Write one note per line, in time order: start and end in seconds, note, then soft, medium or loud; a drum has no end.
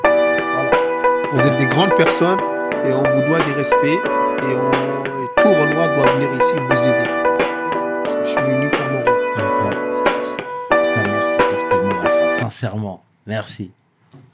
0.03 1.20 E2 loud
0.03 1.28 E3 medium
0.03 1.29 B3 medium
0.03 1.29 G4 medium
0.03 0.67 D5 medium
0.03 1.29 D5 loud
0.38 kick medium
0.72 1.02 B4 medium
0.72 cross-stick medium
0.72 snare loud
1.04 1.34 B4 medium
1.24 kick medium
1.36 2.30 E3 loud
1.36 2.30 B3 medium
1.36 2.31 G4 medium
1.36 2.31 D5 loud
1.36 1.88 D5 medium
1.36 kick medium
1.72 2.01 D2 medium
1.72 kick medium
1.72 snare soft
1.91 2.68 B4 medium
2.06 cross-stick medium
2.06 snare loud
2.39 2.55 E2 medium
2.39 2.70 E3 medium
2.39 2.70 B3 medium
2.39 2.70 G4 medium
2.39 2.71 D5 medium
2.39 kick medium
2.71 3.87 B1 loud
2.71 3.96 B2 medium
2.71 3.96 A3 medium
2.71 3.96 D4 medium
2.71 3.97 D5 loud
2.71 kick loud
3.05 3.68 D5 medium
3.05 kick medium
3.40 cross-stick medium
3.40 snare loud
3.72 5.34 B4 medium
4.03 4.97 B2 loud
4.03 4.97 A3 medium
4.03 4.98 D4 medium
4.03 4.98 C#5 loud
4.03 kick medium
4.38 4.67 A1 medium
4.38 kick medium
4.73 cross-stick medium
4.73 snare loud
5.05 5.22 B1 medium
5.05 kick medium
5.37 6.54 E2 loud
5.37 6.62 E3 medium
5.37 6.62 B3 medium
5.37 6.62 G4 medium
5.37 6.01 D5 loud
5.37 6.63 D5 loud
5.72 kick medium
6.04 6.34 B4 medium
6.04 cross-stick medium
6.04 snare loud
6.40 6.69 B4 medium
6.58 kick medium
6.69 7.63 E3 loud
6.69 7.64 B3 medium
6.69 7.64 G4 medium
6.69 7.20 D5 medium
6.69 7.64 D5 loud
6.69 kick medium
7.05 7.34 D2 medium
7.05 kick medium
7.05 snare soft
7.25 8.01 B4 medium
7.39 cross-stick medium
7.39 snare loud
7.72 7.88 E2 medium
7.72 8.03 E3 medium
7.72 8.03 B3 medium
7.72 8.04 G4 medium
7.72 8.04 D5 medium
7.72 kick medium
8.05 9.29 B2 medium
8.05 9.29 A3 medium
8.05 9.30 D4 medium
8.05 9.30 D5 medium
8.05 kick loud
8.05 closed hi-hat medium
8.37 9.00 D5 medium
8.37 kick medium
8.37 closed hi-hat medium
8.73 cross-stick medium
8.73 snare loud
8.73 closed hi-hat loud
9.04 10.69 B4 medium
9.04 closed hi-hat medium
9.37 10.31 B2 loud
9.37 10.31 A3 medium
9.37 10.31 D4 medium
9.37 10.32 C#5 loud
9.37 kick medium
9.37 closed hi-hat medium
9.72 kick medium
9.72 closed hi-hat medium
10.05 cross-stick medium
10.05 snare loud
10.05 closed hi-hat medium
10.39 kick medium
10.39 open hi-hat soft
10.70 11.95 E3 medium
10.70 11.95 B3 medium
10.70 11.96 G4 medium
10.70 11.34 D5 loud
10.70 11.96 D5 loud
10.70 closed hi-hat medium
11.05 kick medium
11.05 closed hi-hat medium
11.39 11.69 B4 medium
11.39 cross-stick medium
11.39 snare loud
11.39 closed hi-hat loud
11.71 12.01 B4 medium
11.71 closed hi-hat medium
11.91 kick medium
12.02 12.43 E3 loud
12.02 12.43 B3 medium
12.02 12.43 G4 medium
12.02 12.43 D5 loud
12.02 12.43 D5 medium
12.02 kick medium
12.07 closed hi-hat medium
12.38 kick medium
12.38 snare soft
12.38 closed hi-hat medium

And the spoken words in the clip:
Voilà. Vous êtes des grandes personnes et on vous doit des respects et, on, et tout Renoir doit venir ici vous aider. Alors, voilà. Je suis venu faire mon rôle. Voilà, c'est juste ça. En tout cas, merci pour tes mots, Alpha. Sincèrement, merci.